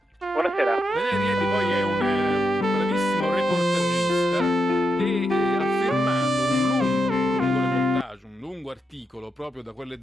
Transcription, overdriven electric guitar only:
0, 0, Header, 1, 2, 480
1, 0, Start_track
1, 0, Tempo, 598802
1, 898, Time_signature, 4, 2, 24, 8
1, 6419, End_track
2, 0, Start_track
2, 0, Title_t, "Overdriven electric guitar"
2, 0, Program_c, 0, 29
2, 896, Note_on_c, 0, 43, 62
2, 1127, Note_on_c, 0, 67, 62
2, 1370, Note_on_c, 0, 62, 53
2, 1604, Note_on_c, 0, 59, 56
2, 1836, Note_off_c, 0, 62, 0
2, 1846, Note_on_c, 0, 62, 60
2, 2090, Note_on_c, 0, 55, 60
2, 2095, Note_off_c, 0, 43, 0
2, 2323, Note_off_c, 0, 62, 0
2, 2333, Note_on_c, 0, 62, 57
2, 2565, Note_off_c, 0, 67, 0
2, 2568, Note_on_c, 0, 67, 64
2, 2810, Note_off_c, 0, 59, 0
2, 2810, Note_on_c, 0, 53, 59
2, 2814, Note_off_c, 0, 62, 0
2, 2834, Note_off_c, 0, 55, 0
2, 2834, Note_off_c, 0, 67, 0
2, 3047, Note_on_c, 0, 69, 66
2, 3284, Note_on_c, 0, 65, 59
2, 3524, Note_on_c, 0, 60, 59
2, 3754, Note_off_c, 0, 65, 0
2, 3764, Note_on_c, 0, 65, 61
2, 4003, Note_on_c, 0, 55, 64
2, 4013, Note_off_c, 0, 53, 0
2, 4241, Note_off_c, 0, 65, 0
2, 4250, Note_on_c, 0, 65, 60
2, 4251, Note_off_c, 0, 69, 0
2, 4492, Note_on_c, 0, 69, 65
2, 4730, Note_off_c, 0, 55, 0
2, 4730, Note_off_c, 0, 60, 0
2, 4733, Note_off_c, 0, 65, 0
2, 4734, Note_off_c, 0, 69, 0
2, 4738, Note_on_c, 0, 48, 62
2, 4979, Note_on_c, 0, 62, 61
2, 5219, Note_on_c, 0, 60, 59
2, 5459, Note_on_c, 0, 55, 61
2, 5693, Note_off_c, 0, 60, 0
2, 5703, Note_on_c, 0, 60, 63
2, 5932, Note_off_c, 0, 48, 0
2, 5942, Note_on_c, 0, 48, 63
2, 6173, Note_off_c, 0, 60, 0
2, 6183, Note_on_c, 0, 60, 58
2, 6207, Note_off_c, 0, 62, 0
2, 6419, Note_off_c, 0, 48, 0
2, 6419, Note_off_c, 0, 55, 0
2, 6419, Note_off_c, 0, 60, 0
2, 6419, End_track
0, 0, End_of_file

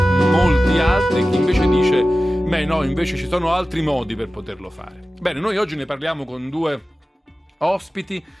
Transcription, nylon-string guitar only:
0, 0, Header, 1, 2, 480
1, 0, Start_track
1, 0, Key_signature, 2, "minor"
1, 0, Tempo, 500000
1, 7689, End_track
2, 0, Start_track
2, 0, Title_t, "Nylon-string guitar"
2, 0, Program_c, 0, 24
2, 181, Note_on_c, 0, 54, 77
2, 187, Note_on_c, 0, 59, 77
2, 193, Note_on_c, 0, 62, 73
2, 199, Note_on_c, 0, 66, 106
2, 307, Note_off_c, 0, 54, 0
2, 310, Note_off_c, 0, 59, 0
2, 313, Note_off_c, 0, 62, 0
2, 316, Note_off_c, 0, 66, 0
2, 615, Note_on_c, 0, 54, 76
2, 621, Note_on_c, 0, 59, 72
2, 630, Note_on_c, 0, 62, 77
2, 637, Note_on_c, 0, 66, 84
2, 746, Note_off_c, 0, 54, 0
2, 749, Note_off_c, 0, 59, 0
2, 753, Note_off_c, 0, 62, 0
2, 757, Note_off_c, 0, 66, 0
2, 1054, Note_on_c, 0, 59, 75
2, 1059, Note_on_c, 0, 54, 83
2, 1071, Note_on_c, 0, 62, 79
2, 1076, Note_on_c, 0, 66, 87
2, 1180, Note_off_c, 0, 59, 0
2, 1182, Note_off_c, 0, 54, 0
2, 1188, Note_off_c, 0, 62, 0
2, 1191, Note_off_c, 0, 66, 0
2, 1262, Note_on_c, 0, 54, 79
2, 1275, Note_on_c, 0, 59, 72
2, 1278, Note_on_c, 0, 62, 70
2, 1279, Note_on_c, 0, 66, 82
2, 1387, Note_off_c, 0, 54, 0
2, 1394, Note_off_c, 0, 62, 0
2, 1395, Note_off_c, 0, 59, 0
2, 1396, Note_off_c, 0, 66, 0
2, 1452, Note_on_c, 0, 54, 89
2, 1477, Note_on_c, 0, 59, 74
2, 1501, Note_on_c, 0, 62, 81
2, 1526, Note_on_c, 0, 66, 100
2, 5817, Note_off_c, 0, 54, 0
2, 5842, Note_off_c, 0, 59, 0
2, 5867, Note_off_c, 0, 62, 0
2, 5892, Note_off_c, 0, 66, 0
2, 7689, End_track
0, 0, End_of_file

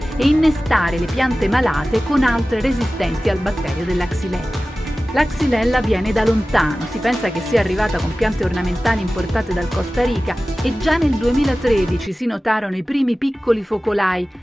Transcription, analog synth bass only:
0, 0, Header, 1, 2, 480
1, 0, Start_track
1, 0, Key_signature, 1, "minor"
1, 0, Tempo, 431655
1, 734, Time_signature, 4, 2, 24, 8
1, 13420, End_track
2, 0, Start_track
2, 0, Title_t, "Analog synth bass"
2, 0, Program_c, 0, 38
2, 14, Note_on_c, 0, 26, 98
2, 94, Note_off_c, 0, 26, 0
2, 134, Note_on_c, 0, 26, 84
2, 214, Note_off_c, 0, 26, 0
2, 494, Note_on_c, 0, 26, 92
2, 574, Note_off_c, 0, 26, 0
2, 614, Note_on_c, 0, 33, 79
2, 694, Note_off_c, 0, 33, 0
2, 974, Note_on_c, 0, 28, 95
2, 1054, Note_off_c, 0, 28, 0
2, 1094, Note_on_c, 0, 28, 84
2, 1174, Note_off_c, 0, 28, 0
2, 1454, Note_on_c, 0, 28, 94
2, 1534, Note_off_c, 0, 28, 0
2, 1574, Note_on_c, 0, 28, 78
2, 1654, Note_off_c, 0, 28, 0
2, 1934, Note_on_c, 0, 28, 95
2, 2014, Note_off_c, 0, 28, 0
2, 2054, Note_on_c, 0, 28, 84
2, 2134, Note_off_c, 0, 28, 0
2, 2414, Note_on_c, 0, 28, 94
2, 2494, Note_off_c, 0, 28, 0
2, 2533, Note_on_c, 0, 28, 81
2, 2614, Note_off_c, 0, 28, 0
2, 2894, Note_on_c, 0, 28, 92
2, 2974, Note_off_c, 0, 28, 0
2, 3013, Note_on_c, 0, 28, 85
2, 3094, Note_off_c, 0, 28, 0
2, 3373, Note_on_c, 0, 28, 97
2, 3454, Note_off_c, 0, 28, 0
2, 3493, Note_on_c, 0, 28, 79
2, 3574, Note_off_c, 0, 28, 0
2, 3854, Note_on_c, 0, 28, 99
2, 3934, Note_off_c, 0, 28, 0
2, 3974, Note_on_c, 0, 28, 84
2, 4054, Note_off_c, 0, 28, 0
2, 4334, Note_on_c, 0, 28, 92
2, 4414, Note_off_c, 0, 28, 0
2, 4453, Note_on_c, 0, 28, 84
2, 4534, Note_off_c, 0, 28, 0
2, 4813, Note_on_c, 0, 26, 89
2, 4894, Note_off_c, 0, 26, 0
2, 4933, Note_on_c, 0, 26, 81
2, 5014, Note_off_c, 0, 26, 0
2, 5294, Note_on_c, 0, 26, 89
2, 5374, Note_off_c, 0, 26, 0
2, 5414, Note_on_c, 0, 26, 81
2, 5494, Note_off_c, 0, 26, 0
2, 5774, Note_on_c, 0, 26, 99
2, 5854, Note_off_c, 0, 26, 0
2, 5894, Note_on_c, 0, 26, 81
2, 5974, Note_off_c, 0, 26, 0
2, 6254, Note_on_c, 0, 26, 88
2, 6334, Note_off_c, 0, 26, 0
2, 6374, Note_on_c, 0, 26, 86
2, 6454, Note_off_c, 0, 26, 0
2, 6734, Note_on_c, 0, 26, 94
2, 6814, Note_off_c, 0, 26, 0
2, 6854, Note_on_c, 0, 26, 85
2, 6934, Note_off_c, 0, 26, 0
2, 7214, Note_on_c, 0, 26, 96
2, 7294, Note_off_c, 0, 26, 0
2, 7334, Note_on_c, 0, 26, 77
2, 7414, Note_off_c, 0, 26, 0
2, 8654, Note_on_c, 0, 28, 94
2, 8734, Note_off_c, 0, 28, 0
2, 8774, Note_on_c, 0, 28, 82
2, 8854, Note_off_c, 0, 28, 0
2, 9134, Note_on_c, 0, 28, 93
2, 9214, Note_off_c, 0, 28, 0
2, 9254, Note_on_c, 0, 28, 74
2, 9334, Note_off_c, 0, 28, 0
2, 9614, Note_on_c, 0, 28, 96
2, 9694, Note_off_c, 0, 28, 0
2, 9734, Note_on_c, 0, 28, 81
2, 9814, Note_off_c, 0, 28, 0
2, 10093, Note_on_c, 0, 28, 94
2, 10174, Note_off_c, 0, 28, 0
2, 10213, Note_on_c, 0, 35, 83
2, 10294, Note_off_c, 0, 35, 0
2, 10573, Note_on_c, 0, 28, 97
2, 10654, Note_off_c, 0, 28, 0
2, 10693, Note_on_c, 0, 28, 86
2, 10774, Note_off_c, 0, 28, 0
2, 11053, Note_on_c, 0, 28, 95
2, 11134, Note_off_c, 0, 28, 0
2, 11173, Note_on_c, 0, 28, 78
2, 11254, Note_off_c, 0, 28, 0
2, 11533, Note_on_c, 0, 28, 99
2, 11614, Note_off_c, 0, 28, 0
2, 11654, Note_on_c, 0, 28, 80
2, 11734, Note_off_c, 0, 28, 0
2, 12014, Note_on_c, 0, 28, 93
2, 12094, Note_off_c, 0, 28, 0
2, 12134, Note_on_c, 0, 35, 81
2, 12214, Note_off_c, 0, 35, 0
2, 12494, Note_on_c, 0, 26, 94
2, 12574, Note_off_c, 0, 26, 0
2, 12614, Note_on_c, 0, 26, 85
2, 12694, Note_off_c, 0, 26, 0
2, 12974, Note_on_c, 0, 26, 100
2, 13054, Note_off_c, 0, 26, 0
2, 13094, Note_on_c, 0, 26, 79
2, 13174, Note_off_c, 0, 26, 0
2, 13420, End_track
0, 0, End_of_file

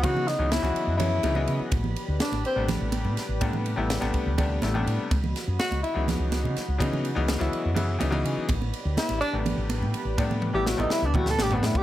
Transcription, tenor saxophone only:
0, 0, Header, 1, 2, 480
1, 0, Start_track
1, 0, Tempo, 483481
1, 33, Time_signature, 7, 3, 24, 8
1, 11743, End_track
2, 0, Start_track
2, 0, Title_t, "Tenor saxophone"
2, 0, Program_c, 0, 66
2, 40, Note_on_c, 0, 66, 96
2, 274, Note_on_c, 0, 63, 82
2, 289, Note_off_c, 0, 66, 0
2, 509, Note_off_c, 0, 63, 0
2, 515, Note_on_c, 0, 64, 88
2, 959, Note_off_c, 0, 64, 0
2, 967, Note_on_c, 0, 64, 93
2, 1658, Note_off_c, 0, 64, 0
2, 2200, Note_on_c, 0, 62, 78
2, 2418, Note_off_c, 0, 62, 0
2, 2440, Note_on_c, 0, 60, 85
2, 2658, Note_off_c, 0, 60, 0
2, 5555, Note_on_c, 0, 66, 93
2, 5775, Note_off_c, 0, 66, 0
2, 5790, Note_on_c, 0, 64, 83
2, 6012, Note_off_c, 0, 64, 0
2, 8914, Note_on_c, 0, 64, 80
2, 9135, Note_off_c, 0, 64, 0
2, 9143, Note_on_c, 0, 62, 98
2, 9289, Note_off_c, 0, 62, 0
2, 10472, Note_on_c, 0, 67, 88
2, 10589, Note_on_c, 0, 66, 87
2, 10604, Note_off_c, 0, 67, 0
2, 10722, Note_on_c, 0, 63, 80
2, 10737, Note_off_c, 0, 66, 0
2, 10839, Note_on_c, 0, 64, 95
2, 10854, Note_off_c, 0, 63, 0
2, 10976, Note_on_c, 0, 62, 81
2, 10991, Note_off_c, 0, 64, 0
2, 11078, Note_on_c, 0, 66, 101
2, 11092, Note_off_c, 0, 62, 0
2, 11218, Note_on_c, 0, 69, 100
2, 11233, Note_off_c, 0, 66, 0
2, 11342, Note_on_c, 0, 67, 88
2, 11357, Note_off_c, 0, 69, 0
2, 11463, Note_on_c, 0, 59, 68
2, 11478, Note_off_c, 0, 67, 0
2, 11578, Note_on_c, 0, 64, 83
2, 11593, Note_off_c, 0, 59, 0
2, 11688, Note_on_c, 0, 67, 94
2, 11703, Note_off_c, 0, 64, 0
2, 11743, Note_off_c, 0, 67, 0
2, 11743, End_track
0, 0, End_of_file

